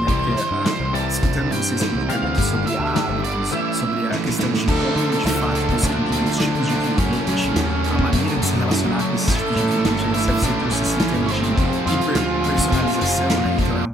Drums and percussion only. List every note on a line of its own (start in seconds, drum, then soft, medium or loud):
0.08 kick loud
0.08 closed hi-hat medium
0.37 closed hi-hat medium
0.66 snare loud
0.66 closed hi-hat medium
0.95 closed hi-hat medium
1.23 kick loud
1.23 closed hi-hat medium
1.52 closed hi-hat medium
1.81 snare loud
1.81 closed hi-hat medium
2.10 closed hi-hat medium
2.38 kick medium
2.38 closed hi-hat medium
2.67 closed hi-hat medium
2.96 snare loud
2.96 closed hi-hat medium
3.24 closed hi-hat medium
4.11 snare medium
4.25 snare medium
4.39 snare medium
4.54 snare medium
4.68 kick loud
4.68 crash loud
4.97 closed hi-hat medium
5.12 closed hi-hat soft
5.27 snare loud
5.27 closed hi-hat loud
5.41 closed hi-hat soft
5.55 closed hi-hat medium
5.69 kick medium
5.69 closed hi-hat soft
5.83 kick loud
5.83 closed hi-hat medium
6.12 closed hi-hat medium
6.26 closed hi-hat soft
6.40 snare loud
6.40 closed hi-hat loud
6.55 closed hi-hat soft
6.69 snare soft
6.69 closed hi-hat medium
6.83 closed hi-hat soft
6.98 kick loud
6.98 closed hi-hat loud
7.13 closed hi-hat soft
7.27 closed hi-hat medium
7.41 closed hi-hat soft
7.56 snare loud
7.56 closed hi-hat loud
7.84 closed hi-hat medium
7.99 kick medium
8.13 kick loud
8.13 closed hi-hat loud
8.27 closed hi-hat soft
8.42 closed hi-hat medium
8.71 snare loud
8.71 closed hi-hat loud
8.99 closed hi-hat medium
9.28 kick loud
9.28 closed hi-hat medium
9.57 closed hi-hat medium
9.71 closed hi-hat soft
9.85 snare loud
9.85 closed hi-hat medium
10.00 closed hi-hat soft
10.14 closed hi-hat medium
10.28 kick medium
10.28 closed hi-hat soft
10.42 kick loud
10.42 closed hi-hat loud
10.71 closed hi-hat medium
10.85 closed hi-hat soft
11.00 snare loud
11.00 closed hi-hat loud
11.14 closed hi-hat soft
11.28 closed hi-hat medium
11.43 closed hi-hat soft
11.58 kick loud
11.58 closed hi-hat medium
11.73 closed hi-hat soft
11.87 closed hi-hat medium
12.01 closed hi-hat soft
12.15 snare loud
12.15 closed hi-hat loud
12.44 closed hi-hat medium
12.58 kick medium
12.72 kick loud
12.72 closed hi-hat loud
12.87 closed hi-hat soft
13.01 closed hi-hat medium
13.30 snare loud
13.30 closed hi-hat loud
13.59 kick medium
13.59 snare soft
13.59 closed hi-hat medium